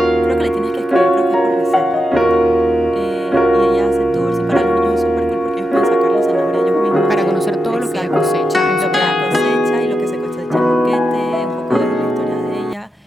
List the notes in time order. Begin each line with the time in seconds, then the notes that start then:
Already playing: D#2 C#4 F4 F#4 A#4 C#5 D#5 F5
0.54 D#2
0.91 C#4 F4 F#4
0.96 C#5
1.34 A#4 C#5 A#5
1.74 C#5 F5 F#5
1.94 D#5
2.12 D#2 C#4 F4 F#4
2.16 A#4
2.93 C#2
3.32 C#2 C#4 F4 F#4
3.37 A#4
4.14 A#1
4.52 D#2 C#4 F4 F#4
4.56 A#4
5.34 D#2
5.71 C#4 F4 F#4
5.76 G#4
5.83 A#4
6.14 D#5
6.34 A#4 C#5
6.54 F#4 A#4
6.74 D#4 F#4
6.91 D#3 C#4 F4 F#4
6.96 G#4
8.10 D#3 C#4 F5
8.15 F#4 G#4
8.55 F#4
8.94 G#4
9.31 E3 B3 D#4 F#4 G#4
9.36 G#4
10.50 E3 B3 D#4 F#4
10.55 B4
10.93 G#5
11.33 E5
11.70 B2 A3 C#4 D4
11.75 G#4
11.81 D#4